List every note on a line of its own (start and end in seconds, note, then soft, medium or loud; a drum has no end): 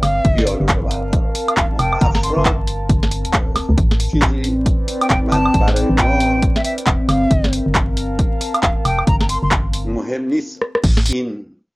0.00 0.20 G1 medium
0.00 3.77 C4 medium
0.00 1.54 D5 medium
0.00 0.47 F5 medium
0.00 1.44 G5 medium
0.00 snare soft
0.00 open hi-hat medium
0.00 high woodblock medium
0.09 3.78 A#4 medium
0.09 3.78 F5 medium
0.25 0.55 G1 loud
0.25 kick loud
0.25 closed hi-hat medium
0.38 snare medium
0.47 open hi-hat loud
0.53 5.10 A5 medium
0.60 1.21 G1 medium
0.69 kick loud
0.69 clap loud
0.69 closed hi-hat medium
0.91 open hi-hat medium
1.13 kick loud
1.13 closed hi-hat medium
1.35 open hi-hat loud
1.48 1.54 F5 medium
1.48 closed hi-hat medium
1.48 high woodblock medium
1.57 1.67 D1 medium
1.57 1.66 F5 medium
1.57 kick loud
1.57 clap loud
1.57 closed hi-hat medium
1.79 1.97 F1 medium
1.79 2.01 G5 medium
1.79 open hi-hat medium
1.79 high woodblock medium
1.93 high woodblock medium
2.01 2.31 G1 loud
2.01 2.10 A#5 medium
2.01 kick loud
2.01 closed hi-hat medium
2.15 2.20 A#5 medium
2.15 snare medium
2.23 2.32 C6 medium
2.23 open hi-hat medium
2.37 2.89 G1 medium
2.37 2.42 C6 medium
2.45 kick loud
2.45 clap loud
2.45 closed hi-hat medium
2.67 open hi-hat medium
2.89 3.26 G1 loud
2.89 kick loud
2.89 closed hi-hat medium
3.03 snare medium
3.11 open hi-hat loud
3.25 3.64 D1 medium
3.25 closed hi-hat medium
3.34 kick loud
3.34 clap loud
3.34 closed hi-hat medium
3.56 snare soft
3.56 open hi-hat medium
3.56 high woodblock medium
3.69 3.76 D2 medium
3.78 4.08 A1 medium
3.78 9.95 C4 medium
3.78 kick loud
3.78 closed hi-hat medium
3.91 7.09 B4 medium
3.91 snare medium
4.00 open hi-hat loud
4.13 4.74 A1 medium
4.13 7.90 D5 medium
4.22 kick loud
4.22 clap loud
4.22 closed hi-hat medium
4.28 8.54 G5 medium
4.44 open hi-hat medium
4.66 kick loud
4.66 closed hi-hat medium
4.88 open hi-hat medium
5.01 5.07 G5 medium
5.01 closed hi-hat medium
5.01 high woodblock medium
5.10 5.20 E1 medium
5.10 5.19 G5 medium
5.10 kick loud
5.10 clap loud
5.10 closed hi-hat medium
5.32 5.50 G1 medium
5.32 5.68 A5 medium
5.32 open hi-hat medium
5.32 high woodblock medium
5.46 high woodblock medium
5.54 5.84 A1 medium
5.54 kick loud
5.54 closed hi-hat medium
5.68 snare medium
5.76 open hi-hat loud
5.90 6.50 A1 medium
5.98 6.42 G5 medium
5.98 kick loud
5.98 clap loud
5.98 closed hi-hat medium
6.20 open hi-hat medium
6.42 kick loud
6.42 closed hi-hat medium
6.56 6.61 E5 medium
6.56 snare medium
6.65 6.73 E5 medium
6.65 open hi-hat loud
6.78 closed hi-hat medium
6.87 6.97 E1 medium
6.87 kick loud
6.87 clap loud
6.87 closed hi-hat medium
7.09 7.26 G1 medium
7.09 7.53 F5 medium
7.09 snare soft
7.09 open hi-hat medium
7.09 high woodblock medium
7.20 9.95 A#4 medium
7.31 7.61 G1 loud
7.31 kick loud
7.31 closed hi-hat medium
7.44 9.95 F5 medium
7.44 snare medium
7.49 9.95 A5 medium
7.49 open hi-hat loud
7.66 8.27 G1 medium
7.75 kick loud
7.75 clap loud
7.75 closed hi-hat medium
7.97 open hi-hat medium
8.19 kick loud
8.19 closed hi-hat medium
8.41 open hi-hat loud
8.54 8.60 F5 medium
8.54 closed hi-hat medium
8.54 high woodblock medium
8.63 8.73 D1 medium
8.63 8.72 F5 medium
8.63 kick loud
8.63 clap loud
8.63 closed hi-hat medium
8.85 9.03 F1 medium
8.85 9.07 G5 medium
8.85 open hi-hat loud
8.85 high woodblock medium
8.99 high woodblock medium
9.07 9.37 G1 loud
9.07 9.16 A#5 medium
9.07 kick loud
9.07 closed hi-hat medium
9.21 9.26 A#5 medium
9.21 snare medium
9.29 9.38 C6 medium
9.29 open hi-hat loud
9.43 9.95 G1 medium
9.43 9.48 C6 medium
9.51 kick loud
9.51 clap loud
9.51 closed hi-hat medium
9.73 open hi-hat loud
10.62 cross-stick medium
10.75 cross-stick medium
10.84 11.13 A1 loud
10.84 kick loud
10.84 closed hi-hat medium
10.84 crash loud
10.84 tambourine soft
10.97 snare medium
10.97 tambourine soft
11.06 open hi-hat loud
11.06 tambourine medium